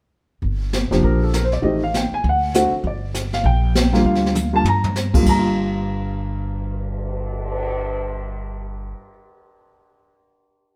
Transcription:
0.42 0.88 G1 medium
0.42 brush sweep soft
0.42 kick soft
0.73 snare medium
0.73 hi-hat pedal medium
0.91 1.02 F1 medium
0.91 1.31 F3 medium
0.91 1.31 A#3 medium
0.91 1.31 D4 medium
0.91 1.31 G4 medium
0.91 snare soft
1.03 1.60 A#1 medium
1.03 1.22 A#4 medium
1.03 brush sweep soft
1.03 kick soft
1.23 1.34 A4 medium
1.34 1.44 A#4 medium
1.34 snare medium
1.34 hi-hat pedal medium
1.44 1.54 C5 medium
1.52 1.63 D5 medium
1.52 snare soft
1.62 2.08 A1 medium
1.62 1.80 D#3 medium
1.62 1.80 A3 medium
1.62 1.80 C4 medium
1.62 1.80 G4 medium
1.62 1.81 D#5 medium
1.62 brush sweep soft
1.62 kick soft
1.83 1.94 F5 medium
1.94 2.13 G5 medium
1.94 snare medium
1.94 hi-hat pedal soft
2.12 2.24 G#5 medium
2.12 muted upright bass stroke soft
2.24 2.69 D2 medium
2.24 brush sweep medium
2.24 kick soft
2.29 2.55 F#5 medium
2.54 2.71 D3 medium
2.54 2.71 A3 medium
2.54 2.72 C4 medium
2.54 2.72 F#4 medium
2.54 snare medium
2.54 hi-hat pedal medium
2.72 muted upright bass stroke soft
2.84 3.41 G1 medium
2.84 3.31 D5 medium
2.84 brush sweep soft
2.84 kick soft
3.14 snare medium
3.14 hi-hat pedal medium
3.33 3.45 F5 medium
3.33 snare soft
3.44 4.01 A#1 medium
3.44 3.91 G5 medium
3.44 brush sweep soft
3.44 kick soft
3.75 snare medium
3.75 hi-hat pedal medium
3.93 4.32 D3 medium
3.93 4.33 G3 medium
3.93 4.33 A#3 medium
3.93 4.33 F4 medium
3.93 snare soft
4.05 4.62 D2 medium
4.05 4.51 F5 medium
4.05 brush sweep soft
4.05 kick soft
4.15 snare soft
4.26 snare soft
4.35 hi-hat pedal medium
4.35 mid tom soft
4.53 4.64 D3 medium
4.53 4.64 G3 medium
4.53 4.64 A#3 medium
4.53 4.64 F4 medium
4.53 4.66 A5 medium
4.64 5.22 G2 medium
4.64 floor tom medium
4.68 5.13 A#5 medium
4.84 floor tom medium
4.96 snare medium
4.96 hi-hat pedal medium
5.13 8.85 G2 medium
5.13 5.25 D3 medium
5.13 5.21 G3 medium
5.13 5.25 A#3 medium
5.13 5.25 F4 medium
5.13 kick medium
5.13 crash medium
5.22 8.92 G1 medium
5.22 8.93 G3 medium
5.22 kick medium
5.22 crash medium
5.29 9.01 A#3 medium
5.29 8.96 A#5 medium
5.39 9.09 F4 medium
5.44 cymbal swell soft

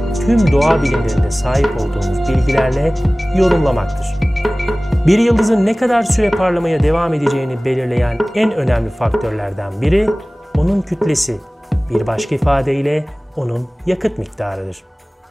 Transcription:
0.00 4.90 G1 medium
0.00 1.14 A#3 medium
0.00 1.14 F4 medium
0.00 8.68 F4 medium
0.00 1.14 G4 medium
0.00 1.14 D5 medium
0.00 8.68 F5 medium
0.15 shaker medium
0.38 shaker soft
0.47 kick loud
0.47 claves medium
0.62 claves medium
0.62 shaker medium
0.70 cross-stick loud
0.85 claves medium
0.85 shaker soft
0.94 cross-stick medium
1.09 shaker medium
1.18 kick loud
1.32 shaker soft
1.55 kick medium
1.55 shaker medium
1.64 cross-stick loud
1.79 shaker soft
2.02 shaker medium
2.25 shaker soft
2.35 kick loud
2.49 claves medium
2.49 shaker medium
2.58 cross-stick loud
2.72 shaker soft
2.96 shaker medium
3.05 kick loud
3.19 claves soft
3.19 shaker soft
3.42 shaker medium
3.51 cross-stick loud
3.65 shaker soft
3.89 shaker medium
4.13 shaker soft
4.22 kick loud
4.22 claves soft
4.36 claves medium
4.36 shaker medium
4.45 cross-stick loud
4.59 claves medium
4.59 shaker soft
4.68 cross-stick medium
4.83 shaker soft
4.92 kick loud
5.30 kick medium
5.39 cross-stick loud
6.10 kick loud
6.24 claves medium
6.33 cross-stick loud
6.80 kick loud
6.94 claves soft
7.26 cross-stick loud
7.96 kick loud
7.96 claves soft
8.11 claves medium
8.20 cross-stick medium
8.35 claves medium
8.43 cross-stick medium
8.67 kick loud
9.05 kick medium
9.14 cross-stick medium
9.85 kick medium
9.98 claves medium
10.08 cross-stick medium
10.55 kick loud
10.69 claves soft
11.01 cross-stick medium
11.72 kick medium
11.72 claves soft
11.86 claves medium
11.95 cross-stick medium
12.09 claves medium
12.18 cross-stick medium
12.42 kick loud

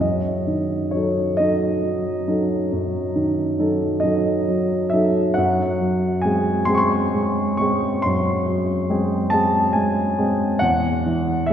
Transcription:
0.00 2.66 F#2 soft
0.00 0.92 D#5 soft
0.47 1.20 D#3 soft
0.91 1.36 F#3 soft
0.91 1.36 D#4 soft
0.91 1.38 C#5 soft
0.96 1.36 A4 soft
1.37 1.81 F#3 soft
1.37 1.81 D#4 soft
1.37 3.98 D#5 medium
1.41 1.81 A4 soft
1.83 2.26 F#3 soft
2.28 2.67 F#3 soft
2.28 2.68 D#4 soft
2.28 2.68 A4 soft
2.72 5.34 F#2 soft
3.16 3.86 D#3 soft
3.59 3.99 F#3 soft
3.59 4.00 D#4 soft
3.59 4.00 A4 soft
4.00 4.45 F#3 soft
4.00 4.45 D#4 soft
4.00 4.45 A4 soft
4.00 4.92 D#5 medium
4.48 4.91 F#3 soft
4.90 5.33 F#3 soft
4.90 5.34 D#4 soft
4.90 5.36 E5 medium
4.94 5.34 A4 soft
5.34 8.00 F#2 soft
5.34 6.23 F#5 medium
5.81 6.51 F#3 soft
6.22 6.65 G#3 soft
6.22 6.66 C4 soft
6.22 6.66 G#4 soft
6.22 6.68 G#5 medium
6.65 7.10 G#3 soft
6.65 7.11 C4 soft
6.65 7.11 G#4 soft
6.65 6.74 C6 medium
6.74 7.58 C6 medium
6.74 6.82 C#6 medium
7.14 7.58 G#3 soft
7.57 8.00 G#3 soft
7.57 8.00 C4 soft
7.57 8.03 C#6 medium
7.62 8.01 G#4 soft
8.02 10.57 F#2 soft
8.02 9.32 C6 medium
8.47 9.15 F#3 soft
8.89 9.29 G#3 soft
8.89 9.29 C4 soft
8.89 9.29 G#4 soft
9.30 9.71 G#3 soft
9.30 9.72 C4 soft
9.30 9.72 G#4 soft
9.30 9.74 A5 medium
9.73 10.18 G#3 soft
9.73 10.59 G#5 medium
10.18 10.57 G#3 soft
10.18 10.57 C4 soft
10.18 10.57 G#4 soft
10.59 11.53 E2 medium
10.59 11.47 F#5 medium
11.06 11.53 E3 soft
11.46 11.53 E5 medium

